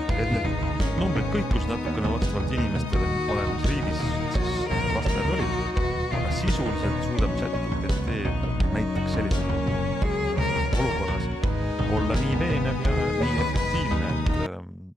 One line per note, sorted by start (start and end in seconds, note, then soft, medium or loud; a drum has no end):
0.00 0.11 D#4 medium
0.08 0.34 G#1 medium
0.08 1.86 G#2 medium
0.08 2.90 B3 medium
0.08 0.47 F4 medium
0.08 0.80 B4 medium
0.08 8.56 D#5 medium
0.08 2.90 G#5 medium
0.08 5.72 D#6 medium
0.08 kick medium
0.08 floor tom medium
0.44 0.69 G#1 medium
0.44 2.57 D#4 medium
0.44 0.83 D#4 medium
0.44 floor tom medium
0.44 mid tom medium
0.62 floor tom medium
0.79 1.05 G#1 medium
0.79 2.21 G#3 medium
0.79 1.53 C#4 medium
0.79 1.15 A#4 medium
0.79 kick medium
0.79 snare medium
0.98 floor tom medium
1.15 1.41 G#1 medium
1.15 1.85 B3 medium
1.15 1.87 B4 medium
1.15 mid tom medium
1.51 1.76 D#1 medium
1.51 2.93 D#3 medium
1.51 2.23 B3 medium
1.51 kick medium
1.51 floor tom medium
1.86 2.11 D#2 medium
1.86 2.93 B3 medium
1.86 2.22 C#5 medium
2.04 floor tom medium
2.22 2.47 F#1 medium
2.22 2.93 G#3 medium
2.22 2.93 B4 medium
2.22 kick loud
2.22 snare medium
2.40 floor tom medium
2.57 2.82 D#2 medium
2.57 3.28 D#4 medium
2.57 floor tom medium
2.76 mid tom medium
2.92 3.18 D#1 medium
2.92 4.70 D#2 medium
2.92 3.60 F#4 medium
2.92 5.74 A#4 medium
2.92 5.75 F#5 medium
2.92 kick loud
2.92 floor tom medium
3.28 3.53 D#1 medium
3.28 5.06 D#4 medium
3.28 3.99 D#5 medium
3.47 floor tom medium
3.62 3.89 D#1 medium
3.62 5.06 F#3 medium
3.62 4.35 D#4 medium
3.62 kick medium
3.62 snare medium
3.82 floor tom medium
3.99 4.24 D#1 medium
3.99 4.69 A#3 medium
3.99 mid tom medium
4.34 4.60 A#1 medium
4.34 5.77 D#3 medium
4.34 4.68 F#4 medium
4.34 5.04 C#5 medium
4.34 kick loud
4.34 floor tom medium
4.69 4.95 A#1 medium
4.69 5.77 A#3 medium
4.69 5.03 A#4 medium
4.69 floor tom medium
4.69 mid tom medium
4.89 floor tom medium
5.04 5.31 C#2 medium
5.04 6.48 F#3 medium
5.04 5.41 A#4 medium
5.04 5.77 C#5 medium
5.04 kick medium
5.04 snare medium
5.25 floor tom medium
5.39 5.66 A#1 medium
5.39 5.77 D#4 medium
5.39 5.74 F#4 medium
5.39 floor tom medium
5.75 6.02 D#1 medium
5.75 7.55 B2 medium
5.75 8.58 B3 medium
5.75 6.12 F#4 medium
5.75 6.47 B4 medium
5.75 8.58 C#6 medium
5.75 kick medium
5.75 floor tom medium
6.11 6.37 D#1 medium
6.11 7.90 D#4 medium
6.11 6.45 F4 medium
6.11 floor tom medium
6.11 mid tom medium
6.31 floor tom medium
6.46 6.73 D#1 medium
6.46 7.88 B3 medium
6.46 7.19 D#4 medium
6.46 6.83 A#4 medium
6.46 kick medium
6.46 snare medium
6.66 floor tom medium
6.83 7.08 D#1 medium
6.83 7.53 C#4 medium
6.83 7.54 B4 medium
6.83 mid tom medium
7.18 7.44 A#1 medium
7.18 8.60 F#3 medium
7.18 7.89 C#4 medium
7.18 kick loud
7.18 floor tom medium
7.53 7.79 A#1 medium
7.53 8.60 C#4 medium
7.53 7.89 C#5 medium
7.72 floor tom medium
7.89 8.14 C#2 medium
7.89 8.60 B3 medium
7.89 8.60 B4 medium
7.89 kick medium
7.89 snare medium
8.07 floor tom medium
8.25 8.61 A#1 medium
8.25 8.60 D#4 medium
8.25 floor tom medium
8.43 mid tom medium
8.60 8.85 F#1 medium
8.60 10.38 F#2 medium
8.60 9.27 D#4 medium
8.60 11.41 A#4 medium
8.60 11.41 C#5 medium
8.60 11.41 C#6 medium
8.60 kick loud
8.60 floor tom medium
8.95 9.21 F#1 medium
8.95 10.73 F#4 medium
8.95 9.66 D#5 medium
9.14 floor tom medium
9.31 9.56 F#1 medium
9.31 10.71 A#3 medium
9.31 10.04 C#4 medium
9.31 kick loud
9.31 snare medium
9.49 floor tom medium
9.66 9.91 F#1 medium
9.66 10.36 C#4 medium
9.66 mid tom medium
10.02 10.27 C#2 medium
10.02 11.43 F#3 medium
10.02 10.38 G#4 loud
10.02 10.71 C#5 medium
10.02 kick medium
10.02 floor tom medium
10.37 10.62 C#2 medium
10.37 11.43 C#4 medium
10.37 10.71 A#4 medium
10.37 floor tom medium
10.37 mid tom medium
10.56 floor tom medium
10.72 10.98 D#1 medium
10.72 11.43 A#3 medium
10.72 11.06 A#4 medium
10.72 11.44 C#5 medium
10.72 kick loud
10.72 snare medium
10.91 floor tom medium
11.08 11.33 A#1 medium
11.08 11.43 F#4 medium
11.08 floor tom medium
11.43 11.68 G#1 medium
11.43 13.20 G#2 medium
11.43 14.23 B3 medium
11.43 12.16 D#4 medium
11.43 12.14 B4 medium
11.43 14.23 D#5 medium
11.43 14.23 G#5 medium
11.43 14.46 D#6 medium
11.43 kick loud
11.43 floor tom medium
11.79 12.04 G#1 medium
11.79 13.90 D#4 medium
11.79 floor tom medium
11.79 mid tom medium
11.97 floor tom medium
12.14 12.39 G#1 medium
12.14 13.54 G#3 medium
12.14 12.85 B3 medium
12.14 12.50 A#4 medium
12.14 kick medium
12.14 snare medium
12.32 floor tom medium
12.50 12.75 G#1 medium
12.50 13.20 B3 medium
12.50 13.20 B4 medium
12.50 mid tom medium
12.85 13.10 D#1 medium
12.85 14.26 D#3 medium
12.85 13.23 G#4 medium
12.85 kick medium
12.85 floor tom medium
13.20 13.45 D#2 medium
13.20 14.27 B3 medium
13.20 13.56 B4 medium
13.20 13.56 C#5 medium
13.38 floor tom medium
13.56 13.80 F#1 medium
13.56 14.26 G#3 medium
13.56 14.26 B4 medium
13.56 13.89 B4 medium
13.56 kick loud
13.56 snare medium
13.74 floor tom medium
13.91 14.28 D#2 medium
13.91 14.46 D#4 medium
13.91 floor tom medium
14.09 mid tom medium
14.26 14.46 D#1 medium
14.26 14.46 D#2 medium
14.26 14.46 D#4 loud
14.26 14.46 A#4 medium
14.26 14.46 D#5 medium
14.26 14.46 A#5 medium
14.26 kick loud
14.26 floor tom medium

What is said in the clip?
Et need mm -hmm. numbrid kõikusid natukene vastavalt inimestele, ole mis riigis siis äh, vastajad olid aga sisuliselt suudab chat GPT noh näiteks sellisel äh, olukorras olla nii veenev ja nii efektiivne, et äh,